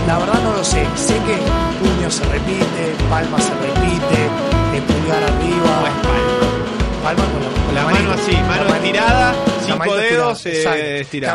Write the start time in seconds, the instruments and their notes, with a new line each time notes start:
Already playing: upright bass A1, clean electric guitar A2 E3, steel-string acoustic guitar A2 E3 G3 C#4 E4
0.08 snare
0.15 clean electric guitar A2 E3, steel-string acoustic guitar G3 C#4 E4, snare
0.32 upright bass F#1, steel-string acoustic guitar A2 E3 G3 C#4 E4, clean electric guitar A2 F#3, tenor saxophone F#4, snare, hi-hat pedal
0.46 tenor saxophone E4
0.55 clean electric guitar A2 F#3, steel-string acoustic guitar G3 C#4 E4, tenor saxophone C#4, muted upright bass stroke, snare
0.63 snare
0.71 upright bass G1, clean electric guitar A2 E3, steel-string acoustic guitar E3 G3 C#4 E4, tenor saxophone F#4, kick, snare
0.83 tenor saxophone E4, snare
0.92 clean electric guitar A2 E3, steel-string acoustic guitar G3 C#4 E4, muted upright bass stroke, snare
0.98 tenor saxophone C#4
1.08 upright bass A1, steel-string acoustic guitar A2 E3 G3 C#4 E4, clean electric guitar A2 F#3, tenor saxophone F#4, snare, hi-hat pedal
1.23 tenor saxophone E4
1.29 clean electric guitar A2 F#3, steel-string acoustic guitar G3 C#4 E4, muted upright bass stroke, snare
1.36 tenor saxophone C#4, snare
1.44 upright bass B1, steel-string acoustic guitar E2 B2 E3 G#3 D4 E4, clean electric guitar E2, kick, snare
1.48 clean electric guitar B2, tenor saxophone E4
1.59 snare
1.67 clean electric guitar E2 B2, steel-string acoustic guitar E3 G#3 D4 E4, muted upright bass stroke, snare
1.83 upright bass C#2, steel-string acoustic guitar E2 B2 E3 G#3 D4 E4, clean electric guitar E2 C#3, snare, hi-hat pedal
2.07 clean electric guitar E2 C#3, steel-string acoustic guitar E3 G#3 D4 E4, muted upright bass stroke, snare
2.16 snare
2.23 upright bass D2, clean electric guitar E2 B2, steel-string acoustic guitar E3 G#3 D4 E4, kick, snare
2.35 snare
2.44 clean electric guitar E2 B2, steel-string acoustic guitar E3 G#3 D4 E4, snare
2.59 steel-string acoustic guitar E2 B2 E3 G#3 D4 E4, upright bass E2, clean electric guitar E2, snare, hi-hat pedal
2.63 clean electric guitar C#3
2.82 clean electric guitar E2 C#3, steel-string acoustic guitar E3 G#3 D4 E4, muted upright bass stroke, snare
2.92 snare
2.97 steel-string acoustic guitar E2 B2 E3 G#3 D4 E4, clean electric guitar E2 B2, upright bass G#2, kick, snare
3.11 snare
3.20 clean electric guitar E2 B2, steel-string acoustic guitar E3 G#3 D4 E4, muted upright bass stroke, snare
3.36 steel-string acoustic guitar E2 B2 E3 G#3 D4 E4, clean electric guitar E2 C#3, upright bass F#2, tenor saxophone F#4, snare, hi-hat pedal
3.51 tenor saxophone E4
3.59 clean electric guitar E2 C#3, steel-string acoustic guitar E3 G#3 D4 E4, tenor saxophone C#4, muted upright bass stroke, snare
3.68 snare
3.74 upright bass E2, clean electric guitar E2 B2, steel-string acoustic guitar E3 G#3 D4 E4, tenor saxophone F#4, kick, snare
3.87 tenor saxophone E4, snare
3.97 clean electric guitar E2 B2, steel-string acoustic guitar E3 G#3 D4 E4, muted upright bass stroke, snare
4.02 tenor saxophone C#4
4.13 steel-string acoustic guitar E2 B2 E3 G#3 D4 E4, clean electric guitar E2 C#3, upright bass A2, tenor saxophone F#4, snare, hi-hat pedal
4.28 tenor saxophone E4
4.36 clean electric guitar E2 C#3, steel-string acoustic guitar E3 G#3 D4 E4, muted upright bass stroke, snare
4.40 tenor saxophone C#4
4.44 snare
4.51 steel-string acoustic guitar E2 B2 E3 G#3 D4 E4, clean electric guitar E2 B2, upright bass G#2, tenor saxophone E4, kick, snare
4.63 snare
4.73 clean electric guitar E2 B2, steel-string acoustic guitar E3 G#3 D4 E4, muted upright bass stroke, snare
4.87 steel-string acoustic guitar E2 B2 E3 G#3 D4 E4, upright bass E2, clean electric guitar E2 C#3, snare, hi-hat pedal
5.10 clean electric guitar E2 C#3, steel-string acoustic guitar E3 G#3 D4 E4, tenor saxophone G#4, muted upright bass stroke, snare
5.20 snare
5.26 upright bass D2, clean electric guitar E2 B2, steel-string acoustic guitar E3 G#3 D4 E4, tenor saxophone F#4, kick, snare
5.39 snare
5.48 clean electric guitar E2 B2, steel-string acoustic guitar E3 G#3 D4 E4, tenor saxophone E4, snare
5.63 upright bass C#2, steel-string acoustic guitar E2 B2 E3 G#3 D4 E4, clean electric guitar E2, snare, hi-hat pedal
5.67 clean electric guitar C#3
5.86 clean electric guitar E2 C#3, steel-string acoustic guitar E3 G#3 D4 E4, muted upright bass stroke, snare
5.96 snare
6.03 upright bass B1, steel-string acoustic guitar B2 D#3 A3 B3 F#4, clean electric guitar B2 F#3, tenor saxophone B3, kick, snare
6.16 snare
6.25 clean electric guitar B2 F#3, steel-string acoustic guitar A3 B3 F#4, snare
6.41 upright bass A1, steel-string acoustic guitar B2 D#3 A3 B3 F#4, clean electric guitar B2 G#3, snare, hi-hat pedal
6.63 clean electric guitar B2 G#3, steel-string acoustic guitar A3 B3 F#4, muted upright bass stroke, snare
6.73 snare
6.79 upright bass B1, clean electric guitar B2 F#3, steel-string acoustic guitar D#3 A3 B3 F#4, kick, snare
6.92 snare
7.00 clean electric guitar B2 F#3, steel-string acoustic guitar A3 B3 F#4, muted upright bass stroke, snare
7.17 upright bass C#2, steel-string acoustic guitar B2 D#3 A3 B3 F#4, clean electric guitar B2 G#3, snare, hi-hat pedal
7.39 clean electric guitar B2 G#3, steel-string acoustic guitar A3 B3 F#4, muted upright bass stroke, snare
7.49 snare
7.55 upright bass D#2, steel-string acoustic guitar B2 D#3 A3 B3 F#4, clean electric guitar B2 F#3, kick, snare
7.67 snare
7.78 clean electric guitar B2 F#3, steel-string acoustic guitar A3 B3 F#4, muted upright bass stroke, snare
7.94 upright bass E2, steel-string acoustic guitar B2 D#3 A3 B3 F#4, clean electric guitar B2 G#3, snare, hi-hat pedal
8.16 clean electric guitar B2 G#3, steel-string acoustic guitar A3 B3 F#4, tenor saxophone G#4, snare
8.24 snare
8.30 upright bass F#2, clean electric guitar B2 F#3, steel-string acoustic guitar D#3 A3 B3 F#4, tenor saxophone F#4, kick, snare
8.42 snare
8.53 clean electric guitar B2 F#3, steel-string acoustic guitar A3 B3 F#4, tenor saxophone D4, snare
8.69 upright bass G#2, steel-string acoustic guitar B2 D#3 A3 B3 F#4, clean electric guitar B2 G#3, snare, hi-hat pedal
8.91 clean electric guitar B2 G#3, steel-string acoustic guitar A3 B3 F#4, muted upright bass stroke, snare
9.00 snare
9.07 steel-string acoustic guitar A2 E3 G3 C#4 E4, upright bass A2, clean electric guitar A2 E3, tenor saxophone C#4, kick, snare
9.20 snare
9.29 clean electric guitar A2 E3, steel-string acoustic guitar G3 C#4 E4, muted upright bass stroke, snare
9.45 upright bass G#2, steel-string acoustic guitar A2 E3 G3 C#4 E4, clean electric guitar A2 F#3, snare, hi-hat pedal
9.69 clean electric guitar A2 F#3, steel-string acoustic guitar G3 C#4 E4, muted upright bass stroke, snare